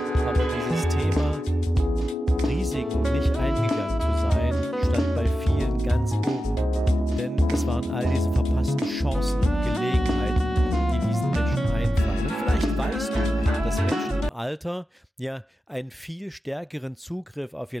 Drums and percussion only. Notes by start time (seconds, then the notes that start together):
0.05 shaker
0.15 kick, closed hi-hat, shaker
0.35 kick, closed hi-hat, shaker
0.40 snare
0.49 closed hi-hat, shaker
0.69 shaker
0.79 closed hi-hat
0.99 closed hi-hat, shaker
1.12 finger snap, shaker
1.17 snare
1.33 closed hi-hat, shaker
1.44 closed hi-hat, shaker
1.63 closed hi-hat, shaker
1.76 kick, closed hi-hat, shaker
1.96 snare, closed hi-hat, shaker
2.08 closed hi-hat
2.28 kick, closed hi-hat, shaker
2.39 finger snap, shaker
2.44 snare
2.59 closed hi-hat, shaker
2.71 closed hi-hat
2.90 closed hi-hat, shaker
3.05 closed hi-hat, shaker
3.24 kick, shaker
3.34 closed hi-hat
3.55 closed hi-hat, shaker
3.69 finger snap, snare, shaker
3.89 shaker
4.01 closed hi-hat
4.17 closed hi-hat, shaker
4.31 kick, closed hi-hat, shaker
4.52 snare, closed hi-hat, shaker
4.63 closed hi-hat
4.83 kick, closed hi-hat, shaker
4.94 finger snap, snare, shaker
5.16 shaker
5.25 kick, closed hi-hat
5.46 kick, closed hi-hat, shaker
5.60 closed hi-hat, shaker
5.79 closed hi-hat, shaker
5.90 kick, closed hi-hat
6.09 closed hi-hat, shaker
6.23 finger snap, snare, shaker
6.44 shaker
6.57 closed hi-hat
6.73 closed hi-hat, shaker
6.87 kick, closed hi-hat, shaker
7.07 snare, closed hi-hat, shaker
7.18 closed hi-hat
7.38 kick, closed hi-hat, shaker
7.50 finger snap, shaker
7.54 snare
7.70 closed hi-hat, shaker
7.83 closed hi-hat
8.01 closed hi-hat, shaker
8.06 snare
8.15 closed hi-hat, shaker
8.35 kick, shaker
8.45 closed hi-hat
8.65 closed hi-hat, shaker
8.79 finger snap, snare, shaker
8.99 shaker
9.11 closed hi-hat
9.28 closed hi-hat, shaker
9.43 kick, closed hi-hat, shaker
9.63 snare, closed hi-hat, shaker
9.74 closed hi-hat, shaker
9.94 kick, closed hi-hat, shaker
10.06 finger snap, snare, shaker
10.27 shaker
10.36 kick, closed hi-hat, shaker
10.56 kick, closed hi-hat, shaker
10.71 snare, shaker
10.91 shaker
11.01 high tom, shaker
11.21 shaker
11.33 finger snap, mid tom, shaker
11.52 mid tom, shaker
11.64 floor tom, shaker
11.84 floor tom, shaker
11.97 kick, crash, shaker
12.17 shaker
12.28 closed hi-hat
12.48 kick, closed hi-hat, shaker
12.61 finger snap, snare, shaker
12.80 closed hi-hat, shaker
12.92 closed hi-hat
13.11 closed hi-hat, shaker
13.16 snare
13.24 closed hi-hat, shaker
13.43 kick, closed hi-hat, shaker
13.54 closed hi-hat
13.76 closed hi-hat, shaker
13.89 finger snap, snare, shaker
14.09 closed hi-hat, shaker
14.22 closed hi-hat